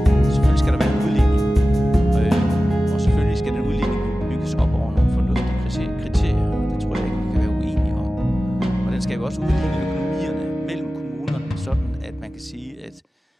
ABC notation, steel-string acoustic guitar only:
X:1
M:4/4
L:1/8
Q:1/4=76
K:Abdor
V:1 name="Steel-string acoustic guitar"
[D,A] E A, A D, F A, A | [A,,A] C G, E A,, C G, E | [A,,A] C G, E A,, C G, E | [E,G,DEB]8 |]